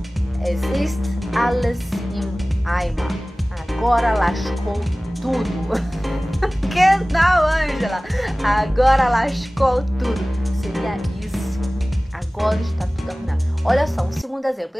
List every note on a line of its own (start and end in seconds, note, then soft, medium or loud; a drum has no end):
0.04 closed hi-hat medium
0.04 shaker soft
0.16 0.73 C2 medium
0.16 kick loud
0.16 closed hi-hat medium
0.16 shaker soft
0.34 shaker soft
0.45 shaker medium
0.62 0.71 D#4 medium
0.62 0.71 G4 medium
0.62 0.71 A#4 medium
0.62 0.71 C5 medium
0.62 closed hi-hat medium
0.62 shaker soft
0.74 1.19 C2 loud
0.74 snare loud
0.74 closed hi-hat medium
0.74 shaker soft
0.92 shaker soft
1.04 shaker medium
1.21 1.48 A#1 medium
1.21 snare soft
1.21 closed hi-hat medium
1.21 shaker soft
1.33 1.45 D#4 medium
1.33 1.45 G4 medium
1.33 1.45 A#4 medium
1.33 1.45 C5 loud
1.33 closed hi-hat medium
1.33 shaker soft
1.51 1.61 C2 loud
1.51 shaker soft
1.63 1.90 A#1 medium
1.63 kick loud
1.63 shaker medium
1.80 closed hi-hat medium
1.80 shaker soft
1.92 2.36 C2 loud
1.92 snare loud
1.92 closed hi-hat medium
1.92 shaker soft
2.10 shaker soft
2.22 shaker medium
2.39 2.95 C2 loud
2.39 closed hi-hat medium
2.39 shaker soft
2.51 kick loud
2.51 closed hi-hat medium
2.51 shaker soft
2.69 shaker soft
2.81 shaker medium
2.97 3.08 C2 loud
2.97 3.06 D#4 medium
2.97 3.06 G4 medium
2.97 3.06 A#4 medium
2.97 3.06 C5 medium
2.97 snare soft
2.97 closed hi-hat medium
2.97 shaker soft
3.10 snare loud
3.10 closed hi-hat medium
3.10 shaker soft
3.28 shaker soft
3.39 kick loud
3.39 shaker medium
3.57 closed hi-hat medium
3.57 shaker soft
3.68 4.26 A#1 loud
3.68 3.81 D#4 medium
3.68 3.81 G4 medium
3.68 3.81 A#4 medium
3.68 3.81 C5 loud
3.68 closed hi-hat medium
3.68 shaker soft
3.86 shaker soft
3.98 4.41 D#4 medium
3.98 4.41 G4 medium
3.98 4.41 A#4 medium
3.98 4.41 C5 loud
3.98 shaker medium
4.16 closed hi-hat medium
4.27 4.72 C2 loud
4.27 snare loud
4.27 closed hi-hat medium
4.27 shaker soft
4.45 4.53 D#4 medium
4.45 4.53 G4 medium
4.45 4.53 A#4 medium
4.45 4.53 C5 medium
4.45 shaker soft
4.57 shaker medium
4.74 4.84 D#2 medium
4.74 closed hi-hat soft
4.74 shaker soft
4.82 closed hi-hat soft
4.86 5.43 A#1 medium
4.86 kick loud
4.86 closed hi-hat medium
4.86 shaker soft
4.92 closed hi-hat medium
5.04 shaker soft
5.16 shaker medium
5.33 5.41 C#4 medium
5.33 5.41 G#4 medium
5.33 5.41 A#4 medium
5.33 5.41 C5 medium
5.33 closed hi-hat medium
5.33 shaker soft
5.44 5.89 A#1 loud
5.44 snare loud
5.44 closed hi-hat soft
5.44 shaker soft
5.63 shaker soft
5.75 shaker medium
5.92 6.19 G#1 loud
5.92 snare soft
5.92 closed hi-hat medium
5.92 shaker soft
6.04 6.16 C#4 medium
6.04 6.16 G#4 medium
6.04 6.16 A#4 medium
6.04 6.16 C5 medium
6.04 closed hi-hat medium
6.04 shaker soft
6.21 6.31 A#1 loud
6.21 shaker soft
6.33 6.61 G#1 medium
6.33 kick loud
6.33 shaker medium
6.51 closed hi-hat medium
6.51 shaker soft
6.63 7.07 A#1 loud
6.63 snare loud
6.63 closed hi-hat medium
6.63 shaker soft
6.92 shaker medium
7.10 7.66 A#1 loud
7.10 closed hi-hat medium
7.10 shaker soft
7.22 kick loud
7.22 closed hi-hat medium
7.22 shaker soft
7.39 shaker soft
7.51 shaker medium
7.68 7.77 C#4 medium
7.68 7.77 G#4 medium
7.68 7.77 A#4 medium
7.68 7.77 C5 medium
7.68 snare soft
7.68 closed hi-hat medium
7.68 shaker soft
7.80 snare loud
7.80 shaker soft
7.89 closed hi-hat medium
7.98 shaker soft
8.10 kick loud
8.10 shaker medium
8.27 8.54 G#1 medium
8.27 closed hi-hat medium
8.27 shaker soft
8.39 8.51 C#4 medium
8.39 8.51 G#4 medium
8.39 8.51 A#4 medium
8.39 8.51 C5 medium
8.39 closed hi-hat medium
8.39 shaker soft
8.57 8.67 A#1 loud
8.57 shaker soft
8.69 8.96 G#1 loud
8.86 closed hi-hat medium
8.86 shaker soft
8.89 closed hi-hat soft
8.92 closed hi-hat soft
8.94 closed hi-hat soft
8.96 9.42 A#1 loud
8.96 snare loud
8.96 closed hi-hat soft
8.98 closed hi-hat medium
8.98 shaker soft
9.16 shaker soft
9.28 shaker medium
9.46 closed hi-hat medium
9.57 10.14 C2 loud
9.57 kick loud
9.57 closed hi-hat medium
9.57 shaker soft
9.75 shaker soft
10.04 10.12 D#4 medium
10.04 10.12 G4 medium
10.04 10.12 A#4 medium
10.04 10.12 C5 medium
10.04 closed hi-hat medium
10.04 shaker soft
10.16 10.60 C2 loud
10.16 snare loud
10.16 closed hi-hat soft
10.16 shaker soft
10.34 shaker soft
10.46 shaker medium
10.63 10.90 A#1 loud
10.63 snare soft
10.63 closed hi-hat medium
10.63 shaker soft
10.74 10.87 D#4 medium
10.74 10.87 G4 medium
10.74 10.87 A#4 medium
10.74 10.87 C5 medium
10.74 closed hi-hat medium
10.74 shaker soft
10.93 11.02 C2 loud
10.98 shaker soft
11.04 11.32 A#1 loud
11.04 kick loud
11.04 shaker medium
11.22 closed hi-hat medium
11.22 shaker soft
11.34 11.78 C2 loud
11.34 snare loud
11.34 closed hi-hat medium
11.34 shaker soft
11.52 shaker soft
11.63 shaker medium
11.80 11.90 C2 loud
11.80 closed hi-hat medium
11.80 shaker soft
11.92 kick loud
11.92 closed hi-hat medium
11.92 shaker soft
12.10 shaker soft
12.22 kick medium
12.22 shaker medium
12.39 12.95 D#2 loud
12.39 12.47 D#4 medium
12.39 12.47 G4 medium
12.39 12.47 A#4 medium
12.39 12.47 C#5 medium
12.39 snare soft
12.39 closed hi-hat medium
12.39 shaker soft
12.52 snare loud
12.52 closed hi-hat medium
12.52 shaker soft
12.69 shaker soft
12.81 kick loud
12.81 shaker medium
12.98 13.25 D#2 loud
12.98 snare soft
12.98 closed hi-hat medium
12.98 shaker soft
13.10 closed hi-hat medium
13.10 shaker soft
13.28 13.84 D#2 loud
13.28 shaker soft
13.40 shaker medium
13.58 closed hi-hat medium
13.58 shaker soft
13.69 snare loud
13.69 closed hi-hat medium
13.87 13.96 D#2 medium
13.87 shaker soft
13.99 14.22 D#2 loud
13.99 high tom medium
13.99 shaker medium
14.16 closed hi-hat medium
14.16 mid tom medium
14.16 shaker soft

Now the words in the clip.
Es ist alles im Eimer. Agora lascou tudo. que não, Ângela? Agora lascou tudo. Seria isso. Agora está tudo arruinado. Olha só, um segundo exemplo.